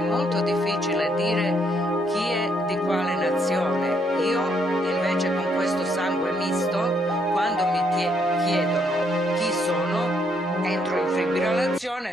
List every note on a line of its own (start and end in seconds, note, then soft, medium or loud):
0.00 2.73 F3 medium
0.00 3.78 D#4 medium
0.00 11.79 G#4 medium
0.00 0.33 C5 loud
0.00 11.79 D#5 medium
0.31 0.79 G#4 loud
0.80 1.05 G#4 loud
1.04 2.01 C5 loud
2.73 6.60 F#3 medium
2.79 6.60 C#4 medium
3.18 7.36 A#4 medium
3.18 3.71 C5 loud
3.70 4.20 C#5 loud
4.18 4.66 A#4 loud
4.67 4.92 A#4 loud
4.91 5.88 C#5 loud
6.60 10.47 F3 medium
6.60 7.10 C5 loud
6.79 11.79 D#4 medium
7.09 7.56 G#5 loud
7.16 11.79 C5 medium
7.57 8.07 F#5 loud
8.06 8.55 F5 loud
8.54 9.02 D#5 loud
9.02 10.19 C5 medium
10.47 11.79 F#3 loud
10.74 11.79 C#4 medium
10.96 11.40 A#4 loud
11.34 11.79 A#4 medium
11.39 11.45 C#5 medium
11.44 11.79 C5 loud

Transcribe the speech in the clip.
molto difficile dire chi è di quale nazione. Io invece con questo sangue misto, quando mi chiedono chi sono, entro in fibrillazione,